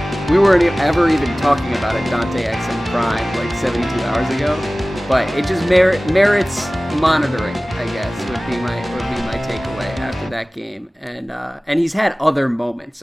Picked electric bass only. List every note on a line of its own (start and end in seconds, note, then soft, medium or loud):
0.00 0.23 G1 loud
0.28 0.42 G1 medium
0.45 0.58 A#1 loud
0.61 0.74 G1 loud
0.77 0.90 C2 medium
0.93 1.06 F1 medium
1.09 1.22 F1 medium
1.25 1.39 D#2 loud
1.42 1.55 F1 medium
1.58 1.71 F1 medium
1.72 1.86 F2 loud
1.91 2.17 F1 loud
2.22 2.49 A1 medium
2.54 2.81 A#1 loud
2.86 2.99 A#1 medium
3.01 3.15 D2 loud
3.19 3.32 A#1 loud
3.34 3.47 D#2 medium
3.51 3.64 G1 medium
3.66 3.83 A#1 loud
3.83 3.96 C2 loud
3.98 4.12 C2 medium
4.14 4.28 C2 medium
4.29 4.44 C3 loud
4.47 4.74 G1 medium
4.79 5.06 G1 medium
5.12 5.33 G1 loud
5.44 5.54 G1 medium
5.59 5.70 F2 medium
5.76 5.97 G1 medium
6.09 6.19 E1 medium
6.24 6.35 F1 medium
6.41 6.52 F1 loud
6.57 6.67 F1 medium
6.73 6.95 F2 medium
7.06 7.16 F1 medium
7.21 7.32 F1 medium
7.38 7.49 F2 medium
7.53 7.64 F1 medium
7.71 7.92 A#1 loud
8.03 8.14 A#1 medium
8.17 8.28 G2 medium
8.35 8.56 A#1 medium
8.67 8.78 A#1 medium
8.83 8.94 A#1 medium
9.00 9.10 C2 loud
9.15 9.26 C2 medium
9.32 9.53 C3 medium
9.65 9.75 C2 medium
9.79 9.90 C2 medium
9.97 10.07 C3 medium
10.12 10.27 G1 medium